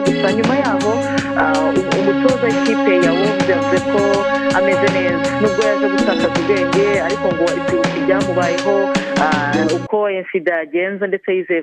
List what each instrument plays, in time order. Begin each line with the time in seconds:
Already playing: violin section C#4 C#5
0.06 tonewheel organ E3 B3 C#4 G#4, closed hi-hat, shaker
0.28 upright bass G#1, closed hi-hat, shaker
0.43 snare, closed hi-hat, shaker
0.65 closed hi-hat
0.81 upright bass G#1, closed hi-hat, triangle, shaker
1.02 shaker
1.18 kick, closed hi-hat, shaker
1.54 closed hi-hat, shaker
1.76 upright bass C#2, kick, shaker
1.92 snare, closed hi-hat, shaker
2.29 upright bass B1, kick, closed hi-hat, shaker
2.50 snare, triangle, shaker
2.66 closed hi-hat, shaker
3.02 tonewheel organ E3 B3 C#4 G#4, closed hi-hat, shaker
3.24 snare, shaker
3.40 upright bass G#1, snare, closed hi-hat, shaker
3.62 triangle
3.77 kick, closed hi-hat, shaker
3.98 kick, triangle, shaker
4.14 upright bass A1, kick, closed hi-hat, shaker
4.35 closed hi-hat
4.50 kick, closed hi-hat, shaker
4.72 upright bass A1, shaker
4.87 snare, closed hi-hat, shaker
5.09 kick
5.24 upright bass E1, closed hi-hat, shaker
5.45 kick, triangle, shaker
5.61 closed hi-hat, shaker
5.98 tonewheel organ A3 B3 E4 B4, closed hi-hat, shaker
6.19 upright bass E1, closed hi-hat, shaker
6.35 snare, closed hi-hat, shaker
6.57 closed hi-hat
6.73 upright bass E2, snare, closed hi-hat, triangle, shaker
6.94 kick, shaker
7.10 closed hi-hat, shaker
7.31 kick
7.47 closed hi-hat, shaker
7.68 upright bass E2, kick, shaker
7.84 snare, closed hi-hat, shaker
8.21 upright bass B1, kick, closed hi-hat, shaker
8.42 snare, triangle, shaker
8.58 closed hi-hat, shaker
8.95 snare, closed hi-hat, shaker
9.16 snare, closed hi-hat, shaker
9.32 upright bass B1, snare, closed hi-hat, shaker
9.52 tonewheel organ G#3 D#4 E4 B4, closed hi-hat, triangle
9.69 closed hi-hat, shaker